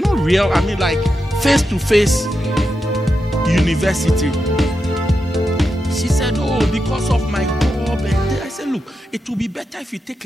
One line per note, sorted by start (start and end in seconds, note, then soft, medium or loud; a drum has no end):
0.05 0.14 G1 loud
0.05 2.05 A#4 medium
0.05 0.31 A#4 loud
0.05 2.05 F5 medium
0.05 2.05 G5 medium
0.05 2.05 D6 medium
0.05 kick loud
0.05 closed hi-hat medium
0.17 0.27 G1 medium
0.17 closed hi-hat soft
0.30 0.39 G1 medium
0.30 closed hi-hat medium
0.43 0.52 F1 medium
0.43 0.69 A#4 medium
0.43 closed hi-hat medium
0.55 0.65 G1 loud
0.55 kick loud
0.55 snare loud
0.55 closed hi-hat medium
0.68 0.77 G1 medium
0.80 0.90 G1 medium
0.80 1.15 A#4 medium
0.80 closed hi-hat medium
0.93 1.02 G1 medium
0.93 closed hi-hat medium
1.06 1.15 G1 loud
1.06 kick loud
1.06 closed hi-hat medium
1.18 1.28 G1 medium
1.31 1.40 G1 medium
1.31 1.57 A#4 medium
1.31 closed hi-hat medium
1.43 1.53 G1 medium
1.43 closed hi-hat medium
1.56 1.65 G1 loud
1.56 kick loud
1.56 snare loud
1.56 closed hi-hat medium
1.69 1.78 G1 medium
1.69 closed hi-hat soft
1.81 1.91 G1 medium
1.81 closed hi-hat medium
1.94 2.03 G1 medium
1.94 closed hi-hat medium
2.06 2.16 A1 loud
2.06 3.30 A3 medium
2.06 3.30 C4 medium
2.06 3.30 D#4 medium
2.06 8.08 A4 medium
2.06 3.30 C5 medium
2.06 2.33 C5 loud
2.06 6.06 C5 medium
2.06 4.06 D#5 medium
2.06 6.06 C6 medium
2.06 kick loud
2.06 closed hi-hat medium
2.19 2.28 A2 medium
2.19 closed hi-hat soft
2.32 2.41 A1 medium
2.32 closed hi-hat medium
2.44 2.54 A2 medium
2.44 2.71 C5 medium
2.44 closed hi-hat medium
2.57 2.66 A2 loud
2.57 kick loud
2.57 snare loud
2.57 closed hi-hat medium
2.69 2.79 A2 medium
2.82 2.91 A2 medium
2.82 3.17 C5 loud
2.82 closed hi-hat medium
2.95 3.04 A2 medium
2.95 closed hi-hat medium
3.07 3.17 A1 loud
3.07 kick loud
3.07 closed hi-hat medium
3.20 3.29 A1 medium
3.32 3.42 A1 medium
3.32 4.05 A3 medium
3.32 4.05 C4 medium
3.32 4.05 D#4 medium
3.32 4.05 C5 loud
3.32 3.59 C5 loud
3.32 closed hi-hat medium
3.45 3.54 A1 medium
3.45 closed hi-hat medium
3.58 3.67 D#2 loud
3.58 kick loud
3.58 snare loud
3.58 closed hi-hat medium
3.70 3.80 D#2 medium
3.70 closed hi-hat soft
3.83 3.92 D#2 medium
3.83 closed hi-hat medium
3.95 4.05 D#2 medium
3.95 closed hi-hat medium
4.08 4.18 F2 loud
4.08 5.31 A3 medium
4.08 5.31 C4 medium
4.08 5.31 F4 medium
4.08 4.34 A4 loud
4.08 5.31 C5 medium
4.08 6.08 F5 medium
4.08 kick loud
4.08 closed hi-hat medium
4.21 4.30 F2 medium
4.21 closed hi-hat soft
4.33 4.43 F2 medium
4.33 closed hi-hat medium
4.46 4.55 D#2 medium
4.46 4.72 A4 medium
4.46 closed hi-hat medium
4.59 4.68 F2 loud
4.59 kick loud
4.59 snare loud
4.59 closed hi-hat medium
4.71 4.81 F2 medium
4.84 4.93 F2 medium
4.84 5.19 A4 loud
4.84 closed hi-hat medium
4.96 5.06 F2 medium
4.96 closed hi-hat medium
5.09 5.18 F2 loud
5.09 kick loud
5.09 closed hi-hat medium
5.22 5.31 F2 medium
5.34 5.44 F2 medium
5.34 6.07 A3 medium
5.34 6.07 C4 medium
5.34 6.07 F4 medium
5.34 5.60 A4 loud
5.34 6.07 C5 loud
5.34 closed hi-hat medium
5.47 5.56 F2 medium
5.47 closed hi-hat medium
5.60 5.69 F2 loud
5.60 kick loud
5.60 snare loud
5.60 closed hi-hat medium
5.72 5.81 F2 medium
5.72 closed hi-hat soft
5.85 5.94 F2 medium
5.85 closed hi-hat medium
5.97 6.07 F2 medium
5.97 closed hi-hat medium
6.10 6.19 D2 loud
6.10 7.33 A3 medium
6.10 7.33 D4 medium
6.10 7.33 F#4 medium
6.10 6.36 A4 loud
6.10 7.33 D5 medium
6.10 8.10 D5 medium
6.10 8.10 F#5 medium
6.10 8.10 D6 medium
6.10 kick loud
6.10 closed hi-hat medium
6.22 6.32 A1 medium
6.22 closed hi-hat soft
6.35 6.44 D2 medium
6.35 closed hi-hat medium
6.48 6.57 A1 medium
6.48 6.74 A4 loud
6.48 closed hi-hat medium
6.60 6.70 A1 loud
6.60 kick loud
6.60 snare loud
6.60 closed hi-hat medium
6.73 6.82 A1 medium
6.85 6.95 A1 medium
6.85 7.20 F#4 loud
6.85 closed hi-hat medium
6.98 7.07 A1 medium
6.98 closed hi-hat medium
7.11 7.20 D2 loud
7.11 kick loud
7.11 closed hi-hat medium
7.23 7.33 D2 medium
7.36 7.45 D2 medium
7.36 7.46 A3 medium
7.36 7.46 D4 medium
7.36 7.62 F#4 loud
7.36 7.46 F#4 medium
7.36 7.46 D5 loud
7.36 closed hi-hat medium
7.48 7.58 D2 medium
7.48 8.09 A3 loud
7.48 8.09 D4 medium
7.48 8.09 F#4 medium
7.48 8.09 D5 loud
7.48 closed hi-hat medium
7.61 7.71 D2 loud
7.61 kick loud
7.61 snare loud
7.61 closed hi-hat medium
7.74 7.83 D2 medium
7.74 closed hi-hat soft
7.86 7.96 D2 medium
7.86 closed hi-hat medium
7.99 8.08 D2 medium
7.99 closed hi-hat medium
8.12 8.35 G1 loud
8.12 8.30 A#3 medium
8.12 8.35 F4 medium
8.12 8.30 F4 medium
8.12 8.30 G4 medium
8.12 8.35 G4 medium
8.12 8.35 A#4 medium
8.12 8.30 D5 medium
8.12 8.35 D5 medium
8.12 8.35 G5 medium
8.12 kick loud
8.12 crash medium